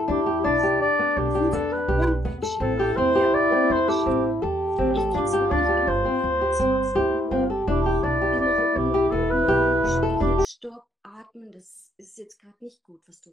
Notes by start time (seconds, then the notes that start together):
Already playing: E4
0.08 E2 D4 G4
0.26 G4
0.44 B1 D4 D5
0.63 G4
0.80 E2 D4 D5
0.99 B3
1.17 B1 G4
1.35 G4
1.53 E2 B3 A4
1.72 B4
1.88 B1 G4
2.25 E2 B3
2.42 A4
2.60 A1 C4 E4 A4
2.79 G4
2.96 E2 C4 C5
3.15 G4
3.33 A1 D5
3.52 C4
3.70 E2 C5
3.88 G4 A4
4.06 A1 C4
4.42 E2 G4 A4
4.78 A1 C4
4.97 A4
5.14 G1 D4 F4 G4
5.33 G4
5.51 D2 D4 D5
5.69 G4
5.87 G1 C5
6.05 C4
6.24 D2
6.41 G4
6.59 G1 C4
6.95 D2 E4 G4
7.31 G1 C4 F4
7.50 G4 A4
7.67 E1 D4 E4 G4
7.86 G4
8.03 B1 D4 D5
8.22 G4
8.40 E1 D5
8.58 B3
8.76 B1 G4
8.94 G4
9.11 E1 B3 A4
9.30 B4
9.48 B1 G4
9.84 E1 B3
10.03 A4
10.20 E1 D4 G4
10.38 G4